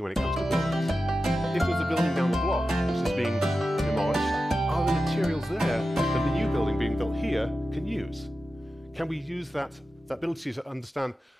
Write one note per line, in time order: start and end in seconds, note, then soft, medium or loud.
0.16 0.67 C2 loud
0.16 0.85 C3 medium
0.16 0.52 G3 medium
0.16 0.36 C5 medium
0.36 0.86 E4 medium
0.36 0.54 D5 medium
0.51 0.86 E3 medium
0.51 0.87 G3 medium
0.51 1.04 G3 medium
0.51 0.62 C4 medium
0.51 0.87 C4 medium
0.51 0.62 E4 medium
0.51 0.87 E4 medium
0.51 0.62 C5 loud
0.51 0.71 E5 medium
0.51 0.62 G5 loud
0.72 1.07 G4 medium
0.72 0.77 G5 medium
0.88 1.39 G1 medium
0.88 1.58 G2 medium
0.88 1.24 E4 medium
0.88 1.41 G5 medium
1.08 1.58 G4 medium
1.24 1.59 E3 medium
1.24 1.60 G3 medium
1.24 1.34 C4 loud
1.24 1.60 C4 medium
1.24 1.34 E4 medium
1.24 1.61 E4 medium
1.24 1.60 E4 loud
1.24 1.34 C5 loud
1.24 1.35 G5 loud
1.44 1.61 C4 medium
1.60 2.30 F2 medium
1.60 2.12 F2 medium
1.60 2.13 A3 medium
1.60 2.35 F5 loud
1.81 2.31 C4 medium
1.96 2.15 F3 medium
1.96 2.16 A3 medium
1.96 2.06 C4 medium
1.96 2.16 C4 medium
1.96 2.07 F4 loud
1.96 2.32 F4 medium
1.96 2.14 F4 medium
1.96 2.07 C5 loud
1.96 2.07 A5 medium
2.16 2.34 C4 soft
2.16 2.33 F4 medium
2.16 2.66 G4 medium
2.33 2.84 C2 medium
2.33 3.03 C3 medium
2.33 2.85 F4 medium
2.33 2.85 C5 medium
2.53 3.03 A3 medium
2.69 3.04 F3 medium
2.69 3.04 A3 medium
2.69 2.79 C4 medium
2.69 3.05 C4 medium
2.69 2.79 F4 medium
2.69 3.05 F4 loud
2.69 3.06 G4 medium
2.69 2.79 C5 loud
2.69 2.80 A5 loud
2.88 3.06 F4 medium
3.05 3.57 G2 medium
3.05 3.75 G2 medium
3.05 3.41 G3 medium
3.05 3.24 B4 loud
3.25 3.78 D4 medium
3.25 3.41 D5 medium
3.41 3.77 D3 medium
3.41 4.51 G3 medium
3.41 3.77 G3 medium
3.41 3.51 B3 medium
3.41 3.78 B3 medium
3.41 3.52 G4 medium
3.41 3.78 G4 medium
3.41 3.52 D5 medium
3.41 3.76 E5 loud
3.41 3.52 G5 loud
3.61 3.97 G4 medium
3.78 4.29 D2 medium
3.78 4.13 D3 medium
3.78 4.14 D4 medium
3.78 3.96 D5 loud
3.97 5.06 G4 medium
3.97 4.14 D5 medium
4.14 4.49 D3 medium
4.14 4.49 G3 medium
4.14 4.24 B3 medium
4.14 4.50 B3 medium
4.14 4.74 D4 medium
4.14 4.24 G4 loud
4.14 4.50 G4 loud
4.14 4.25 D5 loud
4.14 4.25 G5 loud
4.14 4.50 A5 loud
4.34 4.51 B3 medium
4.51 5.02 C2 medium
4.51 5.20 C3 medium
4.51 5.03 G3 medium
4.51 5.56 G5 loud
4.71 5.21 C4 medium
4.87 5.22 E3 medium
4.87 5.23 G3 medium
4.87 4.97 C4 medium
4.87 5.23 D4 medium
4.87 4.97 E4 medium
4.87 5.23 E4 medium
4.87 4.97 D5 loud
4.87 4.98 G5 loud
5.06 5.42 G4 medium
5.24 5.75 G1 medium
5.24 5.93 G2 medium
5.24 5.59 D4 medium
5.43 5.93 G4 medium
5.60 5.95 E3 medium
5.60 5.96 G3 loud
5.60 5.70 C4 loud
5.60 5.97 D4 medium
5.60 5.96 D4 medium
5.60 5.70 E4 loud
5.60 5.96 E4 medium
5.60 5.70 D5 loud
5.60 5.70 G5 loud
5.80 5.96 G3 medium
5.96 10.33 C2 loud
5.96 10.36 C3 medium
5.96 10.37 E3 medium
5.96 10.33 G3 medium
5.96 10.37 G3 medium
5.96 10.36 C4 medium
5.96 10.34 C4 medium
5.96 10.38 D4 loud
5.96 10.37 E4 medium
5.96 10.38 E4 medium
5.96 10.37 D5 medium
5.96 10.38 G5 medium
5.96 10.33 C6 medium
6.01 10.35 E4 medium
6.01 10.36 G4 medium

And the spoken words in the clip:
when it comes to buildings. If there's a building down the block which is being demolished, are there materials there that a new building being built here can use? Can we use that, that ability to understand